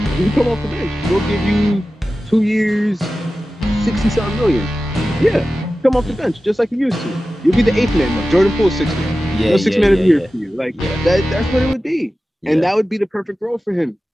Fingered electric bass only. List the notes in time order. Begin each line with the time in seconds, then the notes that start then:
0.06 D1
1.04 D#1
3.63 G#1
3.97 D1
4.94 D#1
7.54 G#1
7.89 D1
8.85 D#1
10.81 D#1